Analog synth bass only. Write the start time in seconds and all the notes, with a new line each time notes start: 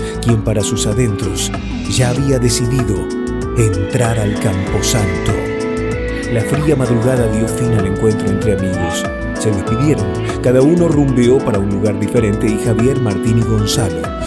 0.14 A1
0.77 A1
1.23 A1
1.71 E1
2.17 A1
2.64 A1
3.27 A1
3.73 G1
4.21 A1
4.67 A1
5.15 A1
5.77 A1
6.23 G1
6.71 A1
7.17 A1
7.65 A1
8.27 A1
8.73 G1
9.21 A1
9.67 A1
10.15 A1
10.77 A1
11.23 G1
11.71 A1
12.17 A1
12.65 A1
13.27 A1
13.73 G1
14.21 A1